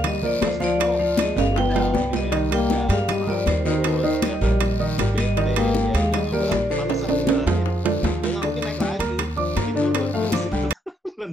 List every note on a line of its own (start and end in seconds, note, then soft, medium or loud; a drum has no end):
0.00 0.37 D2 loud
0.00 0.16 A#3 medium
0.00 0.16 A#4 medium
0.00 0.16 D5 medium
0.04 0.22 G3 medium
0.04 0.25 D#5 loud
0.04 high bongo medium
0.04 high conga soft
0.04 low conga medium
0.04 high timbale medium
0.04 long guiro medium
0.23 0.41 F3 medium
0.23 0.54 A#3 medium
0.23 0.54 A#4 medium
0.23 0.54 D5 medium
0.23 0.44 D5 medium
0.23 high conga soft
0.23 low conga medium
0.41 1.31 D2 medium
0.41 0.60 F3 medium
0.41 high bongo soft
0.41 low bongo medium
0.41 high conga medium
0.41 high timbale medium
0.41 low timbale medium
0.41 short guiro medium
0.45 0.61 C5 medium
0.60 0.92 F3 medium
0.60 1.15 F3 medium
0.60 0.92 F4 medium
0.60 0.92 F5 medium
0.60 high bongo soft
0.60 high conga medium
0.60 short guiro medium
0.64 1.21 D5 loud
0.80 high bongo medium
0.80 high conga soft
0.80 high timbale loud
0.80 long guiro medium
0.99 1.30 F3 medium
0.99 1.30 F4 medium
0.99 1.30 F5 medium
0.99 high bongo soft
0.99 high conga soft
1.17 1.37 G#3 medium
1.17 1.39 D#5 loud
1.17 high bongo medium
1.17 high conga loud
1.17 high timbale medium
1.17 short guiro medium
1.36 1.90 G1 medium
1.36 1.48 G#3 medium
1.36 1.68 B3 medium
1.36 1.68 B4 medium
1.36 1.68 D5 medium
1.36 1.47 F5 medium
1.36 high bongo soft
1.36 high conga soft
1.36 high timbale medium
1.36 short guiro medium
1.56 2.10 B3 loud
1.56 2.10 G5 loud
1.56 high bongo medium
1.56 high conga soft
1.56 low timbale medium
1.56 long guiro medium
1.75 1.90 F3 medium
1.75 1.91 F4 medium
1.75 1.91 F5 medium
1.75 high conga soft
1.75 low timbale loud
1.94 2.83 C2 medium
1.94 2.25 B3 medium
1.94 2.25 B4 medium
1.94 2.25 D5 medium
1.94 high bongo soft
1.94 low bongo medium
1.94 high conga medium
1.94 short guiro medium
2.13 2.50 G3 medium
2.13 2.50 D#5 loud
2.13 high bongo soft
2.13 high conga medium
2.13 low timbale medium
2.13 short guiro medium
2.31 2.47 D#3 medium
2.31 2.47 D#4 medium
2.31 2.48 D#5 medium
2.31 high bongo medium
2.31 high conga soft
2.31 high timbale medium
2.31 long guiro medium
2.50 2.82 G3 medium
2.50 2.88 A#3 medium
2.50 2.82 G4 medium
2.50 2.82 A#4 medium
2.50 2.92 G5 medium
2.50 high bongo soft
2.50 high conga soft
2.50 high timbale medium
2.70 high bongo medium
2.70 high conga medium
2.70 short guiro medium
2.89 3.42 G2 loud
2.89 3.20 G3 medium
2.89 2.99 G#3 medium
2.89 3.20 G4 medium
2.89 3.21 A#4 medium
2.89 3.00 F5 medium
2.89 high bongo soft
2.89 high timbale medium
2.89 short guiro medium
3.08 3.27 G3 medium
3.08 3.28 D#5 medium
3.08 high bongo medium
3.08 high conga soft
3.08 low conga medium
3.08 high timbale medium
3.08 long guiro medium
3.27 3.46 F3 medium
3.27 3.59 G3 medium
3.27 3.59 G4 medium
3.27 3.59 A#4 medium
3.27 3.48 D5 medium
3.27 high conga soft
3.27 low conga medium
3.46 4.36 D#2 medium
3.46 3.65 D#3 medium
3.46 3.66 C5 medium
3.46 high bongo soft
3.46 low bongo medium
3.46 high conga medium
3.46 high timbale medium
3.46 short guiro medium
3.65 3.97 D#3 medium
3.65 3.75 D#3 medium
3.65 3.97 D#4 medium
3.65 3.76 C5 medium
3.65 3.97 D#5 medium
3.65 high bongo soft
3.65 short guiro medium
3.84 4.03 D#3 medium
3.84 4.05 C5 medium
3.84 high bongo medium
3.84 high conga soft
3.84 high timbale medium
3.84 long guiro medium
4.03 4.35 D#3 medium
4.03 4.14 D#3 medium
4.03 4.35 D#4 medium
4.03 4.14 C5 medium
4.03 4.35 D#5 medium
4.03 high bongo soft
4.03 high conga soft
4.22 4.96 G3 medium
4.22 4.96 D#5 loud
4.22 high bongo medium
4.22 high conga loud
4.22 high timbale medium
4.22 short guiro medium
4.41 4.95 A#1 loud
4.41 4.73 G3 medium
4.41 4.73 G4 medium
4.41 4.73 A#4 medium
4.41 high bongo soft
4.41 high conga soft
4.41 short guiro medium
4.60 high bongo medium
4.60 high conga soft
4.60 high timbale medium
4.60 long guiro medium
4.79 4.95 D#3 medium
4.79 4.95 D#4 medium
4.79 4.96 D#5 medium
4.79 high conga soft
4.98 5.88 G#1 medium
4.98 5.30 G3 medium
4.98 5.30 G4 medium
4.98 5.30 A#4 medium
4.98 high bongo soft
4.98 low bongo medium
4.98 high conga medium
4.98 high timbale medium
4.98 short guiro medium
5.18 5.54 G3 medium
5.18 5.55 D#5 loud
5.18 high bongo soft
5.18 high conga medium
5.18 high timbale medium
5.18 short guiro medium
5.36 5.52 D#3 medium
5.36 5.53 D#4 medium
5.36 5.53 D#5 medium
5.36 high bongo medium
5.36 high conga soft
5.36 high timbale medium
5.36 long guiro medium
5.56 5.88 G#3 medium
5.56 5.92 A#3 loud
5.56 5.87 G4 medium
5.56 5.88 G#4 medium
5.56 5.92 G5 medium
5.56 high bongo soft
5.56 high conga soft
5.56 high timbale loud
5.75 high bongo medium
5.75 high conga loud
5.75 short guiro medium
5.94 6.47 D#2 loud
5.94 6.25 G#3 medium
5.94 6.13 G#3 medium
5.94 6.25 G4 medium
5.94 6.26 G#4 medium
5.94 6.14 F5 medium
5.94 high bongo soft
5.94 high timbale medium
5.94 short guiro medium
6.12 6.23 G3 medium
6.12 6.23 D#5 medium
6.12 high bongo medium
6.12 high conga soft
6.12 low conga medium
6.12 high timbale medium
6.12 long guiro medium
6.32 6.68 G3 medium
6.32 6.64 A#3 medium
6.32 6.64 G4 medium
6.32 6.64 A#4 medium
6.32 6.72 D5 medium
6.32 high conga soft
6.32 low conga medium
6.51 7.41 A#1 medium
6.51 high bongo soft
6.51 low bongo medium
6.51 high conga medium
6.51 high timbale medium
6.51 short guiro medium
6.70 7.02 D3 medium
6.70 8.01 F3 medium
6.70 7.02 D4 medium
6.70 8.00 C5 medium
6.70 7.02 D5 loud
6.70 high bongo soft
6.70 short guiro medium
6.89 high bongo medium
6.89 high conga soft
6.89 high timbale medium
6.89 long guiro medium
7.08 7.39 D3 medium
7.08 7.40 D4 medium
7.08 7.40 D5 medium
7.08 high bongo soft
7.08 high conga soft
7.08 high timbale medium
7.27 high bongo medium
7.27 high conga medium
7.27 high timbale medium
7.27 short guiro medium
7.46 8.00 F2 medium
7.46 7.78 F3 medium
7.46 7.78 F4 medium
7.46 7.78 G#4 medium
7.46 high bongo soft
7.46 high conga soft
7.46 low timbale loud
7.46 short guiro medium
7.65 high bongo medium
7.65 high conga soft
7.65 long guiro medium
7.84 8.00 D3 medium
7.84 8.00 D4 medium
7.84 8.00 D5 medium
7.84 high conga soft
7.84 low timbale medium
8.03 8.93 D#2 medium
8.03 8.35 F3 medium
8.03 8.35 F4 medium
8.03 8.35 G#4 medium
8.03 high bongo soft
8.03 low bongo medium
8.03 high conga medium
8.03 low timbale medium
8.03 short guiro medium
8.23 high bongo soft
8.23 low timbale medium
8.23 short guiro medium
8.41 8.73 D3 medium
8.41 8.73 D4 medium
8.41 8.74 D5 medium
8.41 high bongo medium
8.41 high conga soft
8.41 high timbale medium
8.41 long guiro medium
8.61 high bongo soft
8.61 high conga soft
8.61 high timbale medium
8.80 8.96 G3 medium
8.80 8.96 G4 medium
8.80 8.96 G5 medium
8.80 high bongo medium
8.80 high conga medium
8.80 short guiro medium
8.99 9.53 D#2 loud
8.99 9.31 A#3 medium
8.99 9.31 A#4 medium
8.99 9.31 A#5 medium
8.99 high bongo soft
8.99 high timbale medium
8.99 short guiro medium
9.18 high bongo medium
9.18 high conga soft
9.18 low conga medium
9.18 high timbale medium
9.18 long guiro medium
9.36 9.58 F3 medium
9.36 9.52 D4 medium
9.36 9.53 D5 medium
9.36 9.53 D6 medium
9.36 high conga soft
9.36 low conga medium
9.56 10.46 G2 medium
9.56 9.72 A#3 medium
9.56 9.75 A#3 medium
9.56 9.72 A#4 medium
9.56 9.72 A#5 medium
9.56 high bongo soft
9.56 low bongo medium
9.56 high conga medium
9.56 high timbale medium
9.56 short guiro medium
9.75 10.06 D3 medium
9.75 10.07 D4 medium
9.75 9.97 D4 loud
9.75 10.07 D5 medium
9.75 high bongo soft
9.75 short guiro medium
9.94 10.14 C4 medium
9.94 high bongo medium
9.94 high conga soft
9.94 high timbale medium
9.94 long guiro medium
10.13 10.29 F3 medium
10.13 10.35 A3 loud
10.13 10.29 F4 medium
10.13 10.30 F5 medium
10.13 high bongo soft
10.13 high conga soft
10.32 10.51 F3 medium
10.32 10.49 D4 medium
10.32 10.49 D5 medium
10.32 10.49 D6 medium
10.32 high bongo medium
10.32 high conga loud
10.32 high timbale medium
10.32 short guiro medium
10.52 10.73 C2 loud
10.52 10.70 D3 medium
10.52 10.73 G3 medium
10.52 10.73 G4 medium
10.52 10.73 G5 medium
10.52 high bongo soft
10.52 high conga soft
10.52 short guiro medium